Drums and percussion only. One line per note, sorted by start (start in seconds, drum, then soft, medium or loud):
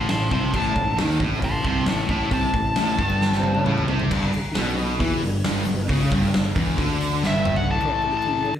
0.09 snare loud
0.09 open hi-hat medium
0.31 kick loud
0.54 kick loud
0.54 crash medium
0.76 kick loud
0.98 snare loud
0.98 open hi-hat medium
1.20 kick loud
1.42 kick loud
1.42 open hi-hat medium
1.65 kick loud
1.86 snare loud
1.86 open hi-hat medium
2.09 kick loud
2.31 kick loud
2.31 open hi-hat medium
2.54 kick loud
2.76 snare loud
2.76 open hi-hat medium
2.99 kick loud
3.21 snare medium
3.32 snare medium
3.43 high tom medium
3.55 high tom medium
3.66 mid tom medium
3.78 mid tom medium
3.88 floor tom loud
3.99 floor tom loud
4.11 kick loud
4.11 crash loud
4.33 open hi-hat medium
4.55 snare loud
4.55 open hi-hat medium
4.78 open hi-hat medium
5.00 kick loud
5.00 open hi-hat medium
5.22 open hi-hat medium
5.44 snare loud
5.44 open hi-hat medium
5.67 open hi-hat medium
5.89 kick loud
5.89 open hi-hat medium
6.12 kick loud
6.12 open hi-hat medium
6.34 snare loud
6.34 open hi-hat medium
6.55 kick loud
6.55 open hi-hat medium
6.78 kick loud
6.78 open hi-hat loud
7.00 open hi-hat medium
7.23 snare medium
7.34 high tom medium
7.45 mid tom loud
7.56 floor tom medium